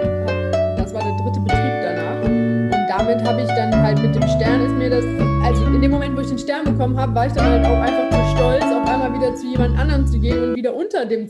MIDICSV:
0, 0, Header, 1, 5, 480
1, 0, Start_track
1, 0, Tempo, 732601
1, 995, Time_signature, 4, 2, 24, 8
1, 6914, End_track
2, 0, Start_track
2, 0, Title_t, "Resonator guitar played with a steel bar"
2, 0, Program_c, 0, 25
2, 0, Note_on_c, 0, 74, 87
2, 183, Note_on_c, 0, 72, 74
2, 185, Note_off_c, 0, 74, 0
2, 343, Note_off_c, 0, 72, 0
2, 348, Note_on_c, 0, 76, 86
2, 658, Note_on_c, 0, 81, 80
2, 662, Note_off_c, 0, 76, 0
2, 976, Note_on_c, 0, 78, 100
2, 977, Note_off_c, 0, 81, 0
2, 1275, Note_off_c, 0, 78, 0
2, 1784, Note_on_c, 0, 78, 106
2, 1947, Note_off_c, 0, 78, 0
2, 1959, Note_on_c, 0, 76, 80
2, 2115, Note_off_c, 0, 76, 0
2, 2129, Note_on_c, 0, 74, 76
2, 2280, Note_off_c, 0, 74, 0
2, 2286, Note_on_c, 0, 78, 93
2, 2434, Note_off_c, 0, 78, 0
2, 2437, Note_on_c, 0, 76, 74
2, 2594, Note_off_c, 0, 76, 0
2, 2598, Note_on_c, 0, 74, 74
2, 2755, Note_off_c, 0, 74, 0
2, 2763, Note_on_c, 0, 76, 91
2, 3696, Note_off_c, 0, 76, 0
2, 4836, Note_on_c, 0, 76, 86
2, 4841, Note_on_c, 0, 79, 98
2, 4995, Note_off_c, 0, 76, 0
2, 4995, Note_off_c, 0, 79, 0
2, 5003, Note_on_c, 0, 76, 80
2, 5010, Note_on_c, 0, 79, 88
2, 5147, Note_off_c, 0, 76, 0
2, 5151, Note_off_c, 0, 79, 0
2, 5155, Note_on_c, 0, 76, 70
2, 5159, Note_on_c, 0, 79, 85
2, 5304, Note_off_c, 0, 76, 0
2, 5313, Note_off_c, 0, 79, 0
2, 5319, Note_on_c, 0, 76, 69
2, 5330, Note_on_c, 0, 81, 87
2, 5466, Note_off_c, 0, 76, 0
2, 5476, Note_on_c, 0, 76, 74
2, 5479, Note_off_c, 0, 81, 0
2, 5487, Note_on_c, 0, 81, 84
2, 5624, Note_off_c, 0, 76, 0
2, 5636, Note_off_c, 0, 81, 0
2, 5641, Note_on_c, 0, 76, 77
2, 5644, Note_on_c, 0, 81, 90
2, 5787, Note_off_c, 0, 76, 0
2, 5794, Note_off_c, 0, 81, 0
2, 5807, Note_on_c, 0, 81, 104
2, 6728, Note_off_c, 0, 81, 0
2, 6914, End_track
3, 0, Start_track
3, 0, Title_t, "Steel-string acoustic guitar"
3, 0, Program_c, 1, 25
3, 0, Note_on_c, 1, 62, 57
3, 0, Note_on_c, 1, 66, 63
3, 0, Note_on_c, 1, 69, 62
3, 12, Note_on_c, 1, 45, 68
3, 467, Note_off_c, 1, 45, 0
3, 504, Note_on_c, 1, 57, 72
3, 954, Note_off_c, 1, 57, 0
3, 965, Note_off_c, 1, 62, 0
3, 965, Note_off_c, 1, 66, 0
3, 981, Note_on_c, 1, 50, 76
3, 990, Note_on_c, 1, 62, 64
3, 994, Note_on_c, 1, 66, 65
3, 996, Note_off_c, 1, 69, 0
3, 999, Note_on_c, 1, 69, 70
3, 1278, Note_off_c, 1, 66, 0
3, 1286, Note_on_c, 1, 66, 60
3, 1434, Note_off_c, 1, 50, 0
3, 1458, Note_on_c, 1, 57, 67
3, 1466, Note_off_c, 1, 69, 0
3, 1469, Note_on_c, 1, 69, 68
3, 1773, Note_off_c, 1, 62, 0
3, 1913, Note_off_c, 1, 57, 0
3, 1971, Note_on_c, 1, 45, 59
3, 2410, Note_off_c, 1, 45, 0
3, 2441, Note_on_c, 1, 49, 69
3, 2726, Note_off_c, 1, 49, 0
3, 2729, Note_on_c, 1, 47, 65
3, 2896, Note_off_c, 1, 66, 0
3, 2906, Note_off_c, 1, 47, 0
3, 2908, Note_on_c, 1, 45, 77
3, 2920, Note_on_c, 1, 61, 67
3, 2927, Note_on_c, 1, 64, 67
3, 2928, Note_off_c, 1, 69, 0
3, 2931, Note_on_c, 1, 73, 65
3, 3220, Note_off_c, 1, 64, 0
3, 3223, Note_on_c, 1, 64, 64
3, 3359, Note_off_c, 1, 45, 0
3, 3406, Note_on_c, 1, 57, 72
3, 3407, Note_off_c, 1, 73, 0
3, 3410, Note_on_c, 1, 73, 72
3, 3703, Note_off_c, 1, 61, 0
3, 3706, Note_on_c, 1, 61, 58
3, 3848, Note_off_c, 1, 57, 0
3, 3877, Note_on_c, 1, 52, 61
3, 4322, Note_off_c, 1, 52, 0
3, 4374, Note_on_c, 1, 57, 73
3, 4809, Note_off_c, 1, 57, 0
3, 4821, Note_off_c, 1, 61, 0
3, 4822, Note_off_c, 1, 73, 0
3, 4851, Note_on_c, 1, 45, 74
3, 4856, Note_on_c, 1, 61, 69
3, 4861, Note_off_c, 1, 64, 0
3, 4863, Note_on_c, 1, 64, 63
3, 4864, Note_on_c, 1, 73, 69
3, 5160, Note_off_c, 1, 64, 0
3, 5163, Note_on_c, 1, 64, 62
3, 5287, Note_off_c, 1, 45, 0
3, 5326, Note_off_c, 1, 73, 0
3, 5328, Note_on_c, 1, 57, 66
3, 5334, Note_on_c, 1, 73, 77
3, 5621, Note_off_c, 1, 61, 0
3, 5640, Note_on_c, 1, 61, 61
3, 5764, Note_off_c, 1, 57, 0
3, 5809, Note_on_c, 1, 52, 62
3, 6243, Note_off_c, 1, 52, 0
3, 6284, Note_on_c, 1, 57, 68
3, 6718, Note_off_c, 1, 57, 0
3, 6735, Note_off_c, 1, 73, 0
3, 6740, Note_off_c, 1, 61, 0
3, 6749, Note_off_c, 1, 64, 0
3, 6752, Note_on_c, 1, 52, 82
3, 6757, Note_on_c, 1, 64, 66
3, 6760, Note_on_c, 1, 71, 68
3, 6914, Note_off_c, 1, 52, 0
3, 6914, Note_off_c, 1, 64, 0
3, 6914, Note_off_c, 1, 71, 0
3, 6914, End_track
4, 0, Start_track
4, 0, Title_t, "Upright bass"
4, 0, Program_c, 2, 32
4, 29, Note_on_c, 2, 42, 83
4, 498, Note_off_c, 2, 42, 0
4, 514, Note_on_c, 2, 43, 95
4, 981, Note_off_c, 2, 43, 0
4, 1001, Note_on_c, 2, 45, 76
4, 1466, Note_off_c, 2, 45, 0
4, 1480, Note_on_c, 2, 46, 93
4, 1756, Note_off_c, 2, 46, 0
4, 1953, Note_on_c, 2, 45, 79
4, 2423, Note_off_c, 2, 45, 0
4, 2442, Note_on_c, 2, 38, 87
4, 2908, Note_off_c, 2, 38, 0
4, 2919, Note_on_c, 2, 33, 80
4, 3386, Note_off_c, 2, 33, 0
4, 3400, Note_on_c, 2, 37, 94
4, 3867, Note_off_c, 2, 37, 0
4, 3884, Note_on_c, 2, 35, 80
4, 4159, Note_off_c, 2, 35, 0
4, 4362, Note_on_c, 2, 33, 104
4, 4826, Note_off_c, 2, 33, 0
4, 4830, Note_on_c, 2, 37, 87
4, 5110, Note_off_c, 2, 37, 0
4, 5315, Note_on_c, 2, 31, 95
4, 5591, Note_off_c, 2, 31, 0
4, 5787, Note_on_c, 2, 33, 76
4, 6066, Note_off_c, 2, 33, 0
4, 6259, Note_on_c, 2, 37, 93
4, 6728, Note_off_c, 2, 37, 0
4, 6738, Note_on_c, 2, 40, 79
4, 6914, Note_off_c, 2, 40, 0
4, 6914, End_track
5, 0, Start_track
5, 0, Title_t, "Muted upright bass strokes"
5, 1773, Note_on_c, 9, 29, 43
5, 1838, Note_off_c, 9, 29, 0
5, 4176, Note_on_c, 9, 29, 44
5, 4242, Note_off_c, 9, 29, 0
5, 5131, Note_on_c, 9, 29, 38
5, 5197, Note_off_c, 9, 29, 0
5, 5605, Note_on_c, 9, 29, 44
5, 5671, Note_off_c, 9, 29, 0
5, 6083, Note_on_c, 9, 29, 41
5, 6149, Note_off_c, 9, 29, 0
5, 6914, End_track
0, 0, End_of_file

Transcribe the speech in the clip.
habe das war der dritte Betrieb danach. Und damit habe ich dann halt mit dem Stern ist mir das, also in dem Moment, wo ich den Stern bekommen habe, war ich dann halt auch einfach zu stolz, auf einmal wieder zu jemand anderem zu gehen und wieder unter dem